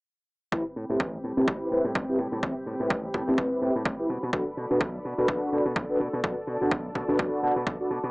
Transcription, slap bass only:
0.52 0.61 A1 medium
0.76 0.85 A2 medium
0.90 0.96 A2 medium
1.00 1.17 A1 medium
1.24 1.33 A2 medium
1.37 1.44 A2 medium
1.48 1.56 A1 medium
1.71 1.80 A2 medium
1.84 1.91 A2 medium
1.95 2.04 A1 medium
2.19 2.28 A2 medium
2.32 2.39 A2 medium
2.43 2.52 A1 medium
2.66 2.75 A2 medium
2.80 2.87 A2 medium
2.90 3.07 A1 medium
3.14 3.23 A2 medium
3.28 3.34 A2 medium
3.38 3.47 A1 medium
3.52 muted slap bass stroke soft
3.62 3.70 A2 medium
3.76 3.82 A2 medium
3.85 3.94 A1 medium
4.09 4.18 B2 medium
4.23 4.30 B2 medium
4.33 4.42 B1 medium
4.57 4.66 B2 medium
4.71 4.77 B2 medium
4.81 4.97 B1 medium
5.05 5.14 B2 medium
5.18 5.25 B2 medium
5.28 5.37 B1 medium
5.52 5.61 B2 medium
5.66 5.72 B2 medium
5.76 5.85 B1 medium
6.00 6.09 B2 medium
6.13 6.20 B2 medium
6.24 6.32 B1 medium
6.47 6.56 B2 medium
6.61 6.68 B2 medium
6.71 6.88 B1 medium
6.95 7.04 B2 medium
7.09 7.15 B2 medium
7.19 7.28 B1 medium
7.43 7.52 B2 medium
7.56 7.63 B2 medium
7.67 7.75 B1 medium
7.90 7.99 B2 medium
8.04 8.10 B2 medium

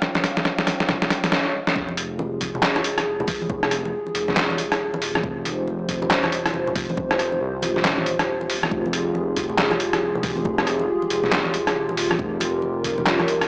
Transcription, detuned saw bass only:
1.76 3.05 F1 loud
3.06 3.92 F1 loud
4.15 4.79 F1 loud
4.80 5.22 D#1 loud
5.24 6.53 F1 medium
6.54 7.40 F1 loud
7.41 7.83 C2 loud
7.85 8.45 D#1 loud
8.45 8.70 D1 loud
8.72 10.01 F1 medium
10.02 10.87 F1 loud
11.11 11.74 F1 loud
11.76 12.18 D#1 loud
12.19 13.47 F1 loud

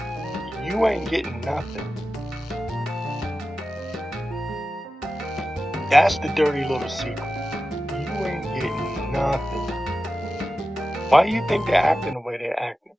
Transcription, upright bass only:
0.00 0.30 A#1 medium
0.34 1.18 C2 medium
1.24 1.58 F2 medium
1.60 1.77 C2 medium
1.78 2.62 A#1 medium
2.68 3.18 A#2 medium
3.22 4.06 F2 medium
4.12 4.45 A#1 medium
5.02 5.52 D#2 medium
5.56 6.06 G2 medium
6.09 6.94 E2 medium
6.99 7.49 A1 medium
7.53 8.37 D2 medium
8.43 8.93 A1 medium
8.96 9.81 A#1 medium
9.86 10.37 F2 medium
10.40 11.24 D#2 medium
11.30 11.80 A#1 medium
11.83 12.13 A1 medium

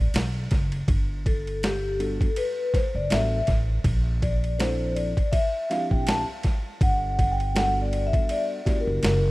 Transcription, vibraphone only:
0.00 0.11 D5 medium
1.27 1.64 A4 medium
1.64 1.97 G4 medium
2.00 2.38 A4 medium
2.37 2.75 B4 medium
2.74 2.94 C5 medium
2.96 3.11 D5 medium
3.11 3.45 E5 medium
4.22 4.56 D5 medium
4.59 4.93 C5 medium
4.95 5.30 D5 medium
5.32 5.67 E5 medium
5.70 5.79 F5 medium
5.91 6.06 G5 medium
6.08 6.24 A5 medium
6.83 7.33 F#5 loud
7.32 7.56 G5 loud
7.56 7.79 F#5 loud
7.82 8.04 D5 medium
8.07 8.23 E5 medium
8.25 8.30 E5 medium
8.31 8.76 D5 medium
8.80 9.31 A#4 medium

